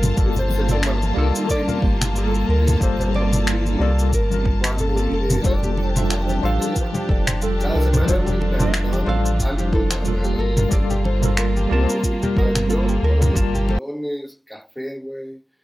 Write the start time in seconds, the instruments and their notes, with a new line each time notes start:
Already playing: sub bass G1, tine electric piano G3 A#3 F4 A4, string section G3 A#3 F4 A5, nylon-string guitar A#4
0.03 mid tom, high conga, cabasa
0.16 sub bass G1, tine electric piano G3 A#3 F4 A4, kick, cabasa
0.36 nylon-string guitar C5, low conga, cabasa
0.51 muted conga
0.68 tine electric piano G3 A#3 F4 A4, mid tom, cabasa
0.72 nylon-string guitar D5
0.83 nylon-string guitar E5, finger snap, cabasa
1.02 high conga, cabasa
1.14 sub bass C2, tine electric piano G3 A#3 F4
1.18 tine electric piano A4
1.35 cabasa
1.49 nylon-string guitar D5, kick, cabasa
1.66 tine electric piano G3 A#3 F4 A#4, muted conga, high conga, low conga, cabasa
1.82 sub bass G1, nylon-string guitar G4, kick
2.02 finger snap, mid tom, cabasa
2.13 tine electric piano G3 A#3 F4 A4, cabasa
2.18 nylon-string guitar A4
2.34 cabasa
2.49 sub bass D2, nylon-string guitar A#4
2.67 mid tom, high conga, cabasa
2.79 sub bass G1, tine electric piano G3 A#3 F4 A4, nylon-string guitar C5, kick, cabasa
2.99 low conga, cabasa
3.14 nylon-string guitar D5, muted conga
3.31 tine electric piano G3 A#3 F4 A4, mid tom, cabasa
3.47 finger snap, cabasa
3.66 high conga, cabasa
3.78 sub bass C2, tine electric piano G3 A#3 F4, nylon-string guitar D5
3.82 tine electric piano A4
3.99 cabasa
4.13 sub bass G1, nylon-string guitar A#4, kick, cabasa
4.30 tine electric piano G3 A#3 F4 A#4, high conga, cabasa
4.45 kick, muted conga
4.64 finger snap, muted conga, cabasa
4.78 nylon-string guitar A4, low conga, cabasa
4.95 tine electric piano G3 A#3 F4, cabasa
4.99 tine electric piano A4
5.11 sub bass F1, nylon-string guitar A#4, muted conga
5.30 mid tom, high conga, cabasa
5.42 sub bass F1, string section F3 D4 G4, tine electric piano G3 D4 F4 A4, synth arpeggio sound F4, nylon-string guitar D5, kick, cabasa
5.63 synth arpeggio sound G4, low conga, cabasa
5.77 synth arpeggio sound A4, muted conga
5.94 tine electric piano G3 D4 F4 A4, synth arpeggio sound C5, nylon-string guitar E5, mid tom, cabasa
6.10 synth arpeggio sound F4, finger snap, cabasa
6.29 synth arpeggio sound G4, high conga, cabasa
6.41 sub bass A1, tine electric piano G3 D4 F4 A4, synth arpeggio sound C5
6.45 nylon-string guitar F5
6.62 synth arpeggio sound C5, cabasa
6.76 synth arpeggio sound F4, kick, cabasa
6.92 tine electric piano G3 D4 F4, synth arpeggio sound G4, muted conga, high conga, low conga, cabasa
6.96 tine electric piano C5
7.09 sub bass F1, synth arpeggio sound A4, nylon-string guitar D5, kick
7.27 synth arpeggio sound C5, finger snap, mid tom, cabasa
7.40 tine electric piano G3 D4 F4 A4, synth arpeggio sound F4, nylon-string guitar A4, cabasa
7.60 synth arpeggio sound G4, cabasa
7.75 sub bass C2, synth arpeggio sound A4, nylon-string guitar A#4
7.93 synth arpeggio sound C5, mid tom, high conga, cabasa
8.06 sub bass F1, tine electric piano G3 D4 F4 A4, synth arpeggio sound F4, string section F4, nylon-string guitar D5, kick, cabasa
8.26 synth arpeggio sound G4, low conga, cabasa
8.41 synth arpeggio sound A4, muted conga
8.58 tine electric piano G3 D4 F4, synth arpeggio sound C5, nylon-string guitar E5, mid tom, cabasa
8.62 tine electric piano A4
8.74 synth arpeggio sound F4, finger snap, cabasa
8.93 synth arpeggio sound G4, high conga, cabasa
9.04 sub bass A1, tine electric piano G3 D4 F4 A4, synth arpeggio sound C5
9.09 nylon-string guitar F5
9.25 synth arpeggio sound C5, cabasa
9.40 sub bass F1, synth arpeggio sound F4, kick, cabasa
9.57 tine electric piano G3 D4 F4 C5, synth arpeggio sound G4, high conga, cabasa
9.73 synth arpeggio sound A4, nylon-string guitar A4, kick, muted conga
9.91 synth arpeggio sound C5, finger snap, muted conga, cabasa
10.04 tine electric piano G3 A#3 F4, synth arpeggio sound F4, low conga, cabasa
10.08 tine electric piano A4
10.24 synth arpeggio sound G4, cabasa
10.38 sub bass G1, string section G3 A#3, synth arpeggio sound A4, nylon-string guitar A#4, muted conga
10.57 synth arpeggio sound A#4, mid tom, high conga, cabasa
10.69 sub bass G1, tine electric piano G3 A#3 F4, synth arpeggio sound F4, nylon-string guitar D5, kick, cabasa
10.73 tine electric piano A4
10.90 synth arpeggio sound G4, low conga, cabasa
11.04 synth arpeggio sound A4, nylon-string guitar C5, muted conga
11.21 tine electric piano G3 A#3 F4 A4, synth arpeggio sound A#4, mid tom, cabasa
11.37 synth arpeggio sound F4, nylon-string guitar A#4, finger snap, cabasa
11.56 synth arpeggio sound G4, high conga, cabasa
11.69 sub bass C2, tine electric piano G3 A#3 F4 A5, synth arpeggio sound A#4
11.73 nylon-string guitar A#4
11.89 synth arpeggio sound A#4, cabasa
12.03 synth arpeggio sound F4, kick, cabasa
12.21 tine electric piano G3 A#3 F4 A#4, synth arpeggio sound G4, muted conga, high conga, low conga, cabasa
12.36 sub bass G1, synth arpeggio sound A4, nylon-string guitar A#4, kick
12.55 synth arpeggio sound A#4, finger snap, mid tom, cabasa
12.68 tine electric piano G3 A#3 F4 A4, synth arpeggio sound F4, nylon-string guitar A4, cabasa
12.89 synth arpeggio sound G4, cabasa
13.03 sub bass D2, string section G4, synth arpeggio sound A4, nylon-string guitar A#4
13.22 synth arpeggio sound A#4, mid tom, high conga, cabasa
13.33 sub bass G1, tine electric piano G3 A#3 F4 A5, synth arpeggio sound F4, kick, cabasa
13.55 synth arpeggio sound G4, low conga, cabasa
13.69 synth arpeggio sound A4, nylon-string guitar C5, muted conga